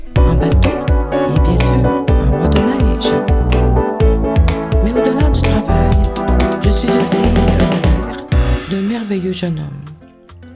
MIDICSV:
0, 0, Header, 1, 5, 480
1, 0, Start_track
1, 0, Key_signature, 2, "minor"
1, 0, Tempo, 480000
1, 161, Time_signature, 4, 2, 24, 8
1, 9997, End_track
2, 0, Start_track
2, 0, Title_t, "Grand piano"
2, 0, Program_c, 0, 0
2, 157, Note_on_c, 0, 61, 106
2, 158, Note_on_c, 0, 62, 98
2, 160, Note_on_c, 0, 66, 94
2, 162, Note_on_c, 0, 71, 113
2, 269, Note_off_c, 0, 61, 0
2, 269, Note_off_c, 0, 62, 0
2, 270, Note_off_c, 0, 66, 0
2, 271, Note_off_c, 0, 71, 0
2, 397, Note_on_c, 0, 61, 83
2, 399, Note_on_c, 0, 62, 75
2, 401, Note_on_c, 0, 66, 74
2, 402, Note_on_c, 0, 69, 90
2, 509, Note_off_c, 0, 61, 0
2, 510, Note_off_c, 0, 62, 0
2, 511, Note_off_c, 0, 66, 0
2, 511, Note_off_c, 0, 69, 0
2, 638, Note_on_c, 0, 61, 77
2, 640, Note_on_c, 0, 62, 76
2, 641, Note_on_c, 0, 66, 75
2, 644, Note_on_c, 0, 74, 90
2, 750, Note_off_c, 0, 61, 0
2, 750, Note_off_c, 0, 62, 0
2, 751, Note_off_c, 0, 66, 0
2, 752, Note_off_c, 0, 74, 0
2, 879, Note_on_c, 0, 61, 83
2, 881, Note_on_c, 0, 62, 74
2, 883, Note_on_c, 0, 66, 75
2, 884, Note_on_c, 0, 71, 87
2, 990, Note_off_c, 0, 61, 0
2, 991, Note_off_c, 0, 62, 0
2, 992, Note_off_c, 0, 66, 0
2, 992, Note_off_c, 0, 71, 0
2, 1117, Note_on_c, 0, 61, 105
2, 1119, Note_on_c, 0, 62, 94
2, 1121, Note_on_c, 0, 66, 94
2, 1122, Note_on_c, 0, 73, 113
2, 1229, Note_off_c, 0, 61, 0
2, 1230, Note_off_c, 0, 62, 0
2, 1231, Note_off_c, 0, 66, 0
2, 1231, Note_off_c, 0, 73, 0
2, 1357, Note_on_c, 0, 61, 82
2, 1359, Note_on_c, 0, 62, 79
2, 1360, Note_on_c, 0, 66, 80
2, 1362, Note_on_c, 0, 71, 95
2, 1469, Note_off_c, 0, 61, 0
2, 1470, Note_off_c, 0, 62, 0
2, 1470, Note_off_c, 0, 66, 0
2, 1471, Note_off_c, 0, 71, 0
2, 1598, Note_on_c, 0, 61, 79
2, 1600, Note_on_c, 0, 62, 73
2, 1602, Note_on_c, 0, 66, 72
2, 1604, Note_on_c, 0, 71, 91
2, 1710, Note_off_c, 0, 61, 0
2, 1710, Note_off_c, 0, 62, 0
2, 1712, Note_off_c, 0, 66, 0
2, 1713, Note_off_c, 0, 71, 0
2, 1837, Note_on_c, 0, 61, 83
2, 1839, Note_on_c, 0, 62, 74
2, 1840, Note_on_c, 0, 66, 75
2, 1842, Note_on_c, 0, 71, 94
2, 1949, Note_off_c, 0, 61, 0
2, 1950, Note_off_c, 0, 62, 0
2, 1950, Note_off_c, 0, 66, 0
2, 1951, Note_off_c, 0, 71, 0
2, 2077, Note_on_c, 0, 59, 105
2, 2078, Note_on_c, 0, 62, 95
2, 2080, Note_on_c, 0, 67, 94
2, 2081, Note_on_c, 0, 69, 116
2, 2189, Note_off_c, 0, 59, 0
2, 2190, Note_off_c, 0, 62, 0
2, 2190, Note_off_c, 0, 67, 0
2, 2191, Note_off_c, 0, 69, 0
2, 2319, Note_on_c, 0, 59, 83
2, 2320, Note_on_c, 0, 62, 75
2, 2321, Note_on_c, 0, 67, 78
2, 2324, Note_on_c, 0, 69, 93
2, 2430, Note_off_c, 0, 59, 0
2, 2430, Note_off_c, 0, 62, 0
2, 2431, Note_off_c, 0, 67, 0
2, 2432, Note_off_c, 0, 69, 0
2, 2561, Note_on_c, 0, 59, 83
2, 2562, Note_on_c, 0, 62, 74
2, 2564, Note_on_c, 0, 67, 75
2, 2566, Note_on_c, 0, 69, 95
2, 2671, Note_off_c, 0, 59, 0
2, 2671, Note_off_c, 0, 62, 0
2, 2672, Note_off_c, 0, 67, 0
2, 2673, Note_off_c, 0, 69, 0
2, 2799, Note_on_c, 0, 59, 79
2, 2802, Note_on_c, 0, 62, 74
2, 2804, Note_on_c, 0, 67, 72
2, 2806, Note_on_c, 0, 69, 87
2, 2910, Note_off_c, 0, 59, 0
2, 2911, Note_off_c, 0, 62, 0
2, 2912, Note_off_c, 0, 67, 0
2, 2913, Note_off_c, 0, 69, 0
2, 3040, Note_on_c, 0, 59, 105
2, 3041, Note_on_c, 0, 62, 96
2, 3044, Note_on_c, 0, 67, 92
2, 3045, Note_on_c, 0, 69, 113
2, 3150, Note_off_c, 0, 59, 0
2, 3151, Note_off_c, 0, 62, 0
2, 3152, Note_off_c, 0, 67, 0
2, 3153, Note_off_c, 0, 69, 0
2, 3282, Note_on_c, 0, 59, 87
2, 3284, Note_on_c, 0, 62, 77
2, 3284, Note_on_c, 0, 78, 73
2, 3286, Note_on_c, 0, 67, 81
2, 3288, Note_on_c, 0, 69, 92
2, 3391, Note_off_c, 0, 59, 0
2, 3392, Note_off_c, 0, 62, 0
2, 3393, Note_off_c, 0, 67, 0
2, 3394, Note_off_c, 0, 69, 0
2, 3506, Note_off_c, 0, 78, 0
2, 3519, Note_on_c, 0, 59, 82
2, 3520, Note_on_c, 0, 62, 76
2, 3521, Note_on_c, 0, 79, 73
2, 3522, Note_on_c, 0, 67, 75
2, 3523, Note_on_c, 0, 69, 86
2, 3630, Note_off_c, 0, 59, 0
2, 3630, Note_off_c, 0, 62, 0
2, 3631, Note_off_c, 0, 67, 0
2, 3632, Note_off_c, 0, 69, 0
2, 3744, Note_off_c, 0, 79, 0
2, 3758, Note_on_c, 0, 59, 81
2, 3760, Note_on_c, 0, 62, 75
2, 3761, Note_on_c, 0, 81, 69
2, 3762, Note_on_c, 0, 67, 74
2, 3763, Note_on_c, 0, 69, 90
2, 3869, Note_off_c, 0, 59, 0
2, 3870, Note_off_c, 0, 62, 0
2, 3871, Note_off_c, 0, 67, 0
2, 3872, Note_off_c, 0, 69, 0
2, 3985, Note_off_c, 0, 81, 0
2, 3998, Note_on_c, 0, 57, 106
2, 4000, Note_on_c, 0, 61, 100
2, 4002, Note_on_c, 0, 64, 97
2, 4003, Note_on_c, 0, 69, 119
2, 4110, Note_off_c, 0, 57, 0
2, 4110, Note_off_c, 0, 61, 0
2, 4111, Note_off_c, 0, 64, 0
2, 4112, Note_off_c, 0, 69, 0
2, 4238, Note_on_c, 0, 57, 88
2, 4239, Note_on_c, 0, 61, 75
2, 4242, Note_on_c, 0, 64, 78
2, 4243, Note_on_c, 0, 69, 96
2, 4349, Note_off_c, 0, 57, 0
2, 4350, Note_off_c, 0, 61, 0
2, 4351, Note_off_c, 0, 64, 0
2, 4352, Note_off_c, 0, 69, 0
2, 4479, Note_on_c, 0, 57, 83
2, 4482, Note_on_c, 0, 61, 78
2, 4482, Note_on_c, 0, 64, 78
2, 4484, Note_on_c, 0, 69, 94
2, 4590, Note_off_c, 0, 57, 0
2, 4591, Note_off_c, 0, 61, 0
2, 4591, Note_off_c, 0, 64, 0
2, 4592, Note_off_c, 0, 69, 0
2, 4718, Note_on_c, 0, 57, 78
2, 4721, Note_on_c, 0, 61, 72
2, 4722, Note_on_c, 0, 64, 77
2, 4725, Note_on_c, 0, 69, 91
2, 4829, Note_off_c, 0, 57, 0
2, 4831, Note_off_c, 0, 61, 0
2, 4831, Note_off_c, 0, 64, 0
2, 4833, Note_off_c, 0, 69, 0
2, 4956, Note_on_c, 0, 57, 107
2, 4958, Note_on_c, 0, 61, 96
2, 4960, Note_on_c, 0, 64, 94
2, 4962, Note_on_c, 0, 69, 119
2, 5068, Note_off_c, 0, 57, 0
2, 5069, Note_off_c, 0, 61, 0
2, 5070, Note_off_c, 0, 64, 0
2, 5072, Note_off_c, 0, 69, 0
2, 5198, Note_on_c, 0, 57, 88
2, 5201, Note_on_c, 0, 61, 80
2, 5202, Note_on_c, 0, 64, 77
2, 5204, Note_on_c, 0, 69, 94
2, 5310, Note_off_c, 0, 57, 0
2, 5311, Note_off_c, 0, 61, 0
2, 5311, Note_off_c, 0, 64, 0
2, 5312, Note_off_c, 0, 69, 0
2, 5439, Note_on_c, 0, 57, 85
2, 5440, Note_on_c, 0, 61, 79
2, 5443, Note_on_c, 0, 64, 77
2, 5445, Note_on_c, 0, 69, 94
2, 5550, Note_off_c, 0, 57, 0
2, 5550, Note_off_c, 0, 61, 0
2, 5552, Note_off_c, 0, 64, 0
2, 5553, Note_off_c, 0, 69, 0
2, 5678, Note_on_c, 0, 55, 83
2, 5680, Note_on_c, 0, 59, 79
2, 5681, Note_on_c, 0, 64, 79
2, 5684, Note_on_c, 0, 67, 92
2, 6063, Note_off_c, 0, 55, 0
2, 6065, Note_off_c, 0, 59, 0
2, 6065, Note_off_c, 0, 64, 0
2, 6066, Note_off_c, 0, 67, 0
2, 6157, Note_on_c, 0, 55, 81
2, 6159, Note_on_c, 0, 59, 77
2, 6160, Note_on_c, 0, 64, 76
2, 6163, Note_on_c, 0, 67, 94
2, 6269, Note_off_c, 0, 55, 0
2, 6270, Note_off_c, 0, 59, 0
2, 6270, Note_off_c, 0, 64, 0
2, 6272, Note_off_c, 0, 67, 0
2, 6396, Note_on_c, 0, 55, 83
2, 6398, Note_on_c, 0, 59, 79
2, 6400, Note_on_c, 0, 64, 78
2, 6402, Note_on_c, 0, 66, 91
2, 6508, Note_off_c, 0, 55, 0
2, 6509, Note_off_c, 0, 59, 0
2, 6510, Note_off_c, 0, 64, 0
2, 6511, Note_off_c, 0, 66, 0
2, 6636, Note_on_c, 0, 55, 81
2, 6638, Note_on_c, 0, 59, 75
2, 6640, Note_on_c, 0, 64, 71
2, 6641, Note_on_c, 0, 67, 85
2, 6748, Note_off_c, 0, 55, 0
2, 6749, Note_off_c, 0, 59, 0
2, 6750, Note_off_c, 0, 64, 0
2, 6751, Note_off_c, 0, 67, 0
2, 6877, Note_on_c, 0, 55, 107
2, 6878, Note_on_c, 0, 59, 92
2, 6879, Note_on_c, 0, 64, 98
2, 6881, Note_on_c, 0, 67, 121
2, 6989, Note_off_c, 0, 55, 0
2, 6989, Note_off_c, 0, 59, 0
2, 6990, Note_off_c, 0, 64, 0
2, 6991, Note_off_c, 0, 67, 0
2, 7116, Note_on_c, 0, 55, 83
2, 7118, Note_on_c, 0, 59, 75
2, 7120, Note_on_c, 0, 64, 77
2, 7121, Note_on_c, 0, 67, 89
2, 7228, Note_off_c, 0, 55, 0
2, 7229, Note_off_c, 0, 59, 0
2, 7230, Note_off_c, 0, 64, 0
2, 7231, Note_off_c, 0, 67, 0
2, 7358, Note_on_c, 0, 55, 80
2, 7359, Note_on_c, 0, 59, 76
2, 7360, Note_on_c, 0, 64, 74
2, 7361, Note_on_c, 0, 67, 94
2, 7469, Note_off_c, 0, 55, 0
2, 7470, Note_off_c, 0, 59, 0
2, 7470, Note_off_c, 0, 64, 0
2, 7471, Note_off_c, 0, 67, 0
2, 7595, Note_on_c, 0, 55, 84
2, 7597, Note_on_c, 0, 59, 71
2, 7599, Note_on_c, 0, 64, 78
2, 7601, Note_on_c, 0, 67, 89
2, 7708, Note_off_c, 0, 55, 0
2, 7709, Note_off_c, 0, 59, 0
2, 7710, Note_off_c, 0, 64, 0
2, 7711, Note_off_c, 0, 67, 0
2, 7841, Note_on_c, 0, 66, 86
2, 7842, Note_on_c, 0, 59, 76
2, 7842, Note_on_c, 0, 61, 71
2, 7842, Note_on_c, 0, 62, 72
2, 7975, Note_off_c, 0, 66, 0
2, 7976, Note_off_c, 0, 59, 0
2, 7976, Note_off_c, 0, 61, 0
2, 7976, Note_off_c, 0, 62, 0
2, 8318, Note_on_c, 0, 61, 75
2, 8318, Note_on_c, 0, 62, 73
2, 8319, Note_on_c, 0, 59, 81
2, 8319, Note_on_c, 0, 66, 88
2, 8543, Note_off_c, 0, 59, 0
2, 8543, Note_off_c, 0, 61, 0
2, 8543, Note_off_c, 0, 62, 0
2, 8543, Note_off_c, 0, 66, 0
2, 9997, End_track
3, 0, Start_track
3, 0, Title_t, "Supersaw synth"
3, 0, Program_c, 1, 81
3, 157, Note_on_c, 1, 50, 74
3, 158, Note_on_c, 1, 59, 71
3, 158, Note_on_c, 1, 61, 85
3, 2060, Note_off_c, 1, 50, 0
3, 2060, Note_off_c, 1, 59, 0
3, 2061, Note_off_c, 1, 61, 0
3, 2081, Note_on_c, 1, 55, 76
3, 2082, Note_on_c, 1, 57, 70
3, 2082, Note_on_c, 1, 59, 86
3, 3982, Note_off_c, 1, 55, 0
3, 3982, Note_off_c, 1, 59, 0
3, 4000, Note_on_c, 1, 61, 82
3, 4003, Note_on_c, 1, 52, 74
3, 5646, Note_off_c, 1, 57, 0
3, 5664, Note_off_c, 1, 61, 0
3, 5682, Note_on_c, 1, 55, 70
3, 5682, Note_on_c, 1, 59, 84
3, 7804, Note_off_c, 1, 52, 0
3, 7820, Note_off_c, 1, 55, 0
3, 7820, Note_off_c, 1, 59, 0
3, 7837, Note_on_c, 1, 59, 66
3, 7838, Note_on_c, 1, 47, 74
3, 7838, Note_on_c, 1, 61, 65
3, 7838, Note_on_c, 1, 62, 65
3, 7838, Note_on_c, 1, 66, 78
3, 8062, Note_off_c, 1, 59, 0
3, 8063, Note_off_c, 1, 47, 0
3, 8063, Note_off_c, 1, 61, 0
3, 8063, Note_off_c, 1, 62, 0
3, 8063, Note_off_c, 1, 66, 0
3, 9997, End_track
4, 0, Start_track
4, 0, Title_t, "Analog synth bass"
4, 0, Program_c, 2, 38
4, 161, Note_on_c, 2, 35, 100
4, 397, Note_off_c, 2, 35, 0
4, 518, Note_on_c, 2, 42, 95
4, 677, Note_off_c, 2, 42, 0
4, 1480, Note_on_c, 2, 35, 82
4, 1874, Note_off_c, 2, 35, 0
4, 2082, Note_on_c, 2, 35, 101
4, 2318, Note_off_c, 2, 35, 0
4, 2441, Note_on_c, 2, 38, 92
4, 2598, Note_off_c, 2, 38, 0
4, 3401, Note_on_c, 2, 35, 83
4, 3795, Note_off_c, 2, 35, 0
4, 4003, Note_on_c, 2, 33, 103
4, 4239, Note_off_c, 2, 33, 0
4, 4361, Note_on_c, 2, 40, 97
4, 4519, Note_off_c, 2, 40, 0
4, 5321, Note_on_c, 2, 29, 81
4, 5557, Note_off_c, 2, 29, 0
4, 5683, Note_on_c, 2, 28, 97
4, 6076, Note_off_c, 2, 28, 0
4, 6282, Note_on_c, 2, 35, 96
4, 6439, Note_off_c, 2, 35, 0
4, 7242, Note_on_c, 2, 28, 82
4, 7635, Note_off_c, 2, 28, 0
4, 7839, Note_on_c, 2, 35, 100
4, 7974, Note_off_c, 2, 35, 0
4, 8320, Note_on_c, 2, 35, 93
4, 8544, Note_off_c, 2, 35, 0
4, 9997, End_track
5, 0, Start_track
5, 0, Title_t, "Drums"
5, 160, Note_on_c, 9, 36, 105
5, 260, Note_off_c, 9, 36, 0
5, 519, Note_on_c, 9, 36, 91
5, 619, Note_off_c, 9, 36, 0
5, 641, Note_on_c, 9, 26, 109
5, 741, Note_off_c, 9, 26, 0
5, 879, Note_on_c, 9, 36, 91
5, 979, Note_off_c, 9, 36, 0
5, 1363, Note_on_c, 9, 36, 87
5, 1463, Note_off_c, 9, 36, 0
5, 1602, Note_on_c, 9, 26, 113
5, 1702, Note_off_c, 9, 26, 0
5, 2082, Note_on_c, 9, 36, 111
5, 2182, Note_off_c, 9, 36, 0
5, 2562, Note_on_c, 9, 26, 112
5, 2662, Note_off_c, 9, 26, 0
5, 2800, Note_on_c, 9, 36, 90
5, 2900, Note_off_c, 9, 36, 0
5, 3284, Note_on_c, 9, 36, 92
5, 3384, Note_off_c, 9, 36, 0
5, 3522, Note_on_c, 9, 26, 112
5, 3622, Note_off_c, 9, 26, 0
5, 4002, Note_on_c, 9, 36, 107
5, 4102, Note_off_c, 9, 36, 0
5, 4360, Note_on_c, 9, 36, 89
5, 4460, Note_off_c, 9, 36, 0
5, 4482, Note_on_c, 9, 26, 111
5, 4581, Note_off_c, 9, 26, 0
5, 4720, Note_on_c, 9, 36, 88
5, 4820, Note_off_c, 9, 36, 0
5, 5203, Note_on_c, 9, 36, 92
5, 5303, Note_off_c, 9, 36, 0
5, 5442, Note_on_c, 9, 26, 110
5, 5542, Note_off_c, 9, 26, 0
5, 5921, Note_on_c, 9, 42, 83
5, 5922, Note_on_c, 9, 36, 104
5, 6021, Note_off_c, 9, 42, 0
5, 6022, Note_off_c, 9, 36, 0
5, 6040, Note_on_c, 9, 42, 51
5, 6140, Note_off_c, 9, 42, 0
5, 6160, Note_on_c, 9, 42, 77
5, 6260, Note_off_c, 9, 42, 0
5, 6278, Note_on_c, 9, 42, 46
5, 6378, Note_off_c, 9, 42, 0
5, 6398, Note_on_c, 9, 42, 84
5, 6401, Note_on_c, 9, 26, 112
5, 6498, Note_off_c, 9, 42, 0
5, 6501, Note_off_c, 9, 26, 0
5, 6518, Note_on_c, 9, 42, 45
5, 6618, Note_off_c, 9, 42, 0
5, 6640, Note_on_c, 9, 36, 87
5, 6643, Note_on_c, 9, 42, 70
5, 6740, Note_off_c, 9, 36, 0
5, 6743, Note_off_c, 9, 42, 0
5, 6764, Note_on_c, 9, 42, 59
5, 6864, Note_off_c, 9, 42, 0
5, 6882, Note_on_c, 9, 38, 55
5, 6884, Note_on_c, 9, 42, 86
5, 6982, Note_off_c, 9, 38, 0
5, 6984, Note_off_c, 9, 42, 0
5, 7002, Note_on_c, 9, 38, 53
5, 7004, Note_on_c, 9, 42, 50
5, 7102, Note_off_c, 9, 38, 0
5, 7104, Note_off_c, 9, 42, 0
5, 7121, Note_on_c, 9, 38, 66
5, 7122, Note_on_c, 9, 42, 66
5, 7221, Note_off_c, 9, 38, 0
5, 7222, Note_off_c, 9, 42, 0
5, 7240, Note_on_c, 9, 42, 51
5, 7241, Note_on_c, 9, 38, 66
5, 7340, Note_off_c, 9, 42, 0
5, 7341, Note_off_c, 9, 38, 0
5, 7361, Note_on_c, 9, 38, 80
5, 7362, Note_on_c, 9, 42, 85
5, 7461, Note_off_c, 9, 38, 0
5, 7462, Note_off_c, 9, 42, 0
5, 7480, Note_on_c, 9, 38, 76
5, 7480, Note_on_c, 9, 42, 50
5, 7580, Note_off_c, 9, 38, 0
5, 7580, Note_off_c, 9, 42, 0
5, 7600, Note_on_c, 9, 38, 93
5, 7600, Note_on_c, 9, 42, 79
5, 7699, Note_off_c, 9, 38, 0
5, 7700, Note_off_c, 9, 42, 0
5, 7717, Note_on_c, 9, 42, 48
5, 7719, Note_on_c, 9, 38, 85
5, 7817, Note_off_c, 9, 42, 0
5, 7819, Note_off_c, 9, 38, 0
5, 7839, Note_on_c, 9, 38, 85
5, 7840, Note_on_c, 9, 36, 107
5, 7939, Note_off_c, 9, 38, 0
5, 7940, Note_off_c, 9, 36, 0
5, 8320, Note_on_c, 9, 36, 100
5, 8320, Note_on_c, 9, 49, 83
5, 8420, Note_off_c, 9, 36, 0
5, 8420, Note_off_c, 9, 49, 0
5, 9997, End_track
0, 0, End_of_file